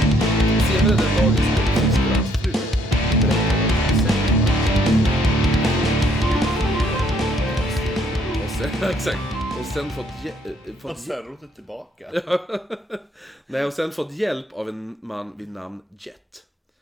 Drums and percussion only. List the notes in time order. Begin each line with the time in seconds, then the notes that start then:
0.02 kick, crash
0.11 kick
0.21 snare, crash
0.40 kick, crash
0.60 kick, crash
0.78 kick, crash
0.89 kick
0.98 snare, crash
1.17 kick, crash
1.37 kick, crash
1.57 kick, crash
1.67 kick
1.76 snare, crash
1.96 kick, crash
2.15 kick, crash
2.34 kick, crash
2.44 kick
2.54 snare, crash
2.73 kick, crash
2.92 kick, crash
3.12 kick, crash
3.22 kick
3.31 snare, crash
3.50 kick, crash
3.69 kick, crash
3.89 kick, crash
3.99 kick
4.09 snare, crash
4.28 kick, crash
4.47 kick, crash
4.67 kick, crash
4.76 kick
4.86 snare, crash
5.05 kick, crash
5.25 kick, crash
5.44 kick, crash
5.54 kick
5.64 snare, crash
5.84 snare
6.02 kick, open hi-hat
6.22 kick
6.31 kick
6.41 snare, open hi-hat
6.61 kick
6.80 kick, open hi-hat
6.99 kick
7.09 kick
7.19 snare, open hi-hat
7.38 kick
7.57 kick, open hi-hat
7.77 kick
7.86 kick
7.96 snare, open hi-hat
8.15 kick
8.34 kick, open hi-hat
8.54 kick
8.64 kick
8.73 snare, open hi-hat
8.93 kick
9.11 kick, open hi-hat
9.31 kick
9.41 kick
9.50 snare, open hi-hat
9.70 kick
9.90 kick, open hi-hat
10.09 kick
10.19 kick
10.28 snare, open hi-hat
10.48 kick
10.67 kick, open hi-hat
10.87 kick
10.96 kick
11.06 snare, open hi-hat
11.25 kick
11.44 kick, open hi-hat
11.64 kick
11.74 kick
11.84 snare
12.04 floor tom